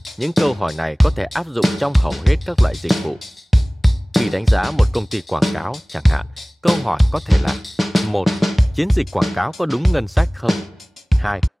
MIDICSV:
0, 0, Header, 1, 2, 480
1, 0, Start_track
1, 0, Tempo, 632244
1, 762, Time_signature, 4, 2, 24, 8
1, 8715, End_track
2, 0, Start_track
2, 0, Title_t, "Drums"
2, 38, Note_on_c, 9, 54, 51
2, 50, Note_on_c, 9, 42, 76
2, 114, Note_off_c, 9, 54, 0
2, 126, Note_off_c, 9, 42, 0
2, 158, Note_on_c, 9, 54, 34
2, 166, Note_on_c, 9, 42, 53
2, 234, Note_off_c, 9, 54, 0
2, 242, Note_off_c, 9, 42, 0
2, 275, Note_on_c, 9, 54, 76
2, 283, Note_on_c, 9, 42, 96
2, 284, Note_on_c, 9, 38, 110
2, 351, Note_off_c, 9, 54, 0
2, 359, Note_off_c, 9, 42, 0
2, 360, Note_off_c, 9, 38, 0
2, 519, Note_on_c, 9, 54, 46
2, 526, Note_on_c, 9, 42, 58
2, 595, Note_off_c, 9, 54, 0
2, 602, Note_off_c, 9, 42, 0
2, 762, Note_on_c, 9, 36, 102
2, 765, Note_on_c, 9, 42, 77
2, 765, Note_on_c, 9, 54, 40
2, 838, Note_off_c, 9, 36, 0
2, 840, Note_off_c, 9, 42, 0
2, 841, Note_off_c, 9, 54, 0
2, 997, Note_on_c, 9, 54, 51
2, 1005, Note_on_c, 9, 42, 61
2, 1073, Note_off_c, 9, 54, 0
2, 1081, Note_off_c, 9, 42, 0
2, 1233, Note_on_c, 9, 54, 86
2, 1244, Note_on_c, 9, 38, 101
2, 1245, Note_on_c, 9, 42, 84
2, 1309, Note_off_c, 9, 54, 0
2, 1320, Note_off_c, 9, 38, 0
2, 1321, Note_off_c, 9, 42, 0
2, 1353, Note_on_c, 9, 54, 31
2, 1429, Note_off_c, 9, 54, 0
2, 1477, Note_on_c, 9, 54, 51
2, 1480, Note_on_c, 9, 42, 77
2, 1482, Note_on_c, 9, 36, 93
2, 1552, Note_off_c, 9, 54, 0
2, 1556, Note_off_c, 9, 42, 0
2, 1558, Note_off_c, 9, 36, 0
2, 1596, Note_on_c, 9, 54, 31
2, 1603, Note_on_c, 9, 38, 35
2, 1672, Note_off_c, 9, 54, 0
2, 1679, Note_off_c, 9, 38, 0
2, 1720, Note_on_c, 9, 36, 89
2, 1723, Note_on_c, 9, 42, 90
2, 1796, Note_off_c, 9, 36, 0
2, 1799, Note_off_c, 9, 42, 0
2, 1831, Note_on_c, 9, 54, 51
2, 1907, Note_off_c, 9, 54, 0
2, 1961, Note_on_c, 9, 54, 52
2, 1962, Note_on_c, 9, 36, 83
2, 1967, Note_on_c, 9, 42, 75
2, 2037, Note_off_c, 9, 54, 0
2, 2038, Note_off_c, 9, 36, 0
2, 2043, Note_off_c, 9, 42, 0
2, 2079, Note_on_c, 9, 54, 34
2, 2084, Note_on_c, 9, 42, 52
2, 2155, Note_off_c, 9, 54, 0
2, 2160, Note_off_c, 9, 42, 0
2, 2196, Note_on_c, 9, 54, 84
2, 2205, Note_on_c, 9, 42, 88
2, 2206, Note_on_c, 9, 38, 120
2, 2272, Note_off_c, 9, 54, 0
2, 2281, Note_off_c, 9, 42, 0
2, 2282, Note_off_c, 9, 38, 0
2, 2439, Note_on_c, 9, 54, 46
2, 2443, Note_on_c, 9, 42, 54
2, 2515, Note_off_c, 9, 54, 0
2, 2519, Note_off_c, 9, 42, 0
2, 2558, Note_on_c, 9, 54, 31
2, 2634, Note_off_c, 9, 54, 0
2, 2680, Note_on_c, 9, 36, 105
2, 2681, Note_on_c, 9, 42, 77
2, 2681, Note_on_c, 9, 54, 39
2, 2756, Note_off_c, 9, 36, 0
2, 2757, Note_off_c, 9, 42, 0
2, 2757, Note_off_c, 9, 54, 0
2, 2915, Note_on_c, 9, 54, 52
2, 2919, Note_on_c, 9, 36, 84
2, 2923, Note_on_c, 9, 42, 59
2, 2991, Note_off_c, 9, 54, 0
2, 2995, Note_off_c, 9, 36, 0
2, 2999, Note_off_c, 9, 42, 0
2, 3146, Note_on_c, 9, 54, 83
2, 3158, Note_on_c, 9, 38, 107
2, 3159, Note_on_c, 9, 42, 88
2, 3222, Note_off_c, 9, 54, 0
2, 3234, Note_off_c, 9, 38, 0
2, 3235, Note_off_c, 9, 42, 0
2, 3272, Note_on_c, 9, 54, 32
2, 3348, Note_off_c, 9, 54, 0
2, 3395, Note_on_c, 9, 42, 72
2, 3399, Note_on_c, 9, 36, 89
2, 3399, Note_on_c, 9, 54, 56
2, 3471, Note_off_c, 9, 42, 0
2, 3475, Note_off_c, 9, 36, 0
2, 3475, Note_off_c, 9, 54, 0
2, 3518, Note_on_c, 9, 54, 33
2, 3519, Note_on_c, 9, 38, 36
2, 3520, Note_on_c, 9, 42, 44
2, 3594, Note_off_c, 9, 54, 0
2, 3595, Note_off_c, 9, 38, 0
2, 3596, Note_off_c, 9, 42, 0
2, 3637, Note_on_c, 9, 36, 85
2, 3641, Note_on_c, 9, 42, 88
2, 3713, Note_off_c, 9, 36, 0
2, 3717, Note_off_c, 9, 42, 0
2, 3756, Note_on_c, 9, 54, 50
2, 3832, Note_off_c, 9, 54, 0
2, 3881, Note_on_c, 9, 54, 53
2, 3883, Note_on_c, 9, 42, 75
2, 3957, Note_off_c, 9, 54, 0
2, 3959, Note_off_c, 9, 42, 0
2, 4000, Note_on_c, 9, 54, 33
2, 4076, Note_off_c, 9, 54, 0
2, 4115, Note_on_c, 9, 42, 92
2, 4116, Note_on_c, 9, 38, 110
2, 4118, Note_on_c, 9, 54, 77
2, 4190, Note_off_c, 9, 42, 0
2, 4192, Note_off_c, 9, 38, 0
2, 4194, Note_off_c, 9, 54, 0
2, 4356, Note_on_c, 9, 42, 60
2, 4357, Note_on_c, 9, 54, 44
2, 4432, Note_off_c, 9, 42, 0
2, 4433, Note_off_c, 9, 54, 0
2, 4475, Note_on_c, 9, 54, 35
2, 4551, Note_off_c, 9, 54, 0
2, 4596, Note_on_c, 9, 42, 73
2, 4597, Note_on_c, 9, 36, 109
2, 4603, Note_on_c, 9, 54, 42
2, 4672, Note_off_c, 9, 36, 0
2, 4672, Note_off_c, 9, 42, 0
2, 4678, Note_off_c, 9, 54, 0
2, 4832, Note_on_c, 9, 54, 52
2, 4839, Note_on_c, 9, 42, 64
2, 4908, Note_off_c, 9, 54, 0
2, 4915, Note_off_c, 9, 42, 0
2, 5067, Note_on_c, 9, 54, 85
2, 5072, Note_on_c, 9, 38, 101
2, 5072, Note_on_c, 9, 42, 88
2, 5143, Note_off_c, 9, 54, 0
2, 5148, Note_off_c, 9, 38, 0
2, 5148, Note_off_c, 9, 42, 0
2, 5308, Note_on_c, 9, 54, 51
2, 5309, Note_on_c, 9, 42, 70
2, 5316, Note_on_c, 9, 36, 88
2, 5384, Note_off_c, 9, 54, 0
2, 5385, Note_off_c, 9, 42, 0
2, 5391, Note_off_c, 9, 36, 0
2, 5436, Note_on_c, 9, 54, 33
2, 5512, Note_off_c, 9, 54, 0
2, 5553, Note_on_c, 9, 36, 90
2, 5553, Note_on_c, 9, 38, 56
2, 5629, Note_off_c, 9, 36, 0
2, 5629, Note_off_c, 9, 38, 0
2, 5671, Note_on_c, 9, 38, 52
2, 5674, Note_on_c, 9, 54, 53
2, 5747, Note_off_c, 9, 38, 0
2, 5750, Note_off_c, 9, 54, 0
2, 5803, Note_on_c, 9, 54, 53
2, 5879, Note_off_c, 9, 54, 0
2, 5913, Note_on_c, 9, 38, 63
2, 5920, Note_on_c, 9, 54, 33
2, 5989, Note_off_c, 9, 38, 0
2, 5996, Note_off_c, 9, 54, 0
2, 6034, Note_on_c, 9, 38, 88
2, 6040, Note_on_c, 9, 54, 84
2, 6110, Note_off_c, 9, 38, 0
2, 6116, Note_off_c, 9, 54, 0
2, 6273, Note_on_c, 9, 38, 91
2, 6284, Note_on_c, 9, 54, 44
2, 6349, Note_off_c, 9, 38, 0
2, 6360, Note_off_c, 9, 54, 0
2, 6393, Note_on_c, 9, 38, 87
2, 6469, Note_off_c, 9, 38, 0
2, 6517, Note_on_c, 9, 36, 91
2, 6517, Note_on_c, 9, 42, 66
2, 6593, Note_off_c, 9, 36, 0
2, 6593, Note_off_c, 9, 42, 0
2, 6756, Note_on_c, 9, 36, 66
2, 6760, Note_on_c, 9, 42, 53
2, 6832, Note_off_c, 9, 36, 0
2, 6836, Note_off_c, 9, 42, 0
2, 6885, Note_on_c, 9, 42, 45
2, 6961, Note_off_c, 9, 42, 0
2, 6997, Note_on_c, 9, 38, 88
2, 6997, Note_on_c, 9, 42, 71
2, 7072, Note_off_c, 9, 38, 0
2, 7073, Note_off_c, 9, 42, 0
2, 7235, Note_on_c, 9, 42, 63
2, 7311, Note_off_c, 9, 42, 0
2, 7357, Note_on_c, 9, 38, 29
2, 7433, Note_off_c, 9, 38, 0
2, 7476, Note_on_c, 9, 36, 79
2, 7477, Note_on_c, 9, 42, 77
2, 7552, Note_off_c, 9, 36, 0
2, 7553, Note_off_c, 9, 42, 0
2, 7719, Note_on_c, 9, 36, 71
2, 7720, Note_on_c, 9, 42, 70
2, 7795, Note_off_c, 9, 36, 0
2, 7796, Note_off_c, 9, 42, 0
2, 7961, Note_on_c, 9, 42, 87
2, 7962, Note_on_c, 9, 38, 105
2, 8037, Note_off_c, 9, 42, 0
2, 8038, Note_off_c, 9, 38, 0
2, 8198, Note_on_c, 9, 42, 53
2, 8274, Note_off_c, 9, 42, 0
2, 8323, Note_on_c, 9, 42, 47
2, 8399, Note_off_c, 9, 42, 0
2, 8440, Note_on_c, 9, 36, 86
2, 8440, Note_on_c, 9, 42, 64
2, 8516, Note_off_c, 9, 36, 0
2, 8516, Note_off_c, 9, 42, 0
2, 8678, Note_on_c, 9, 36, 71
2, 8683, Note_on_c, 9, 42, 56
2, 8715, Note_off_c, 9, 36, 0
2, 8715, Note_off_c, 9, 42, 0
2, 8715, End_track
0, 0, End_of_file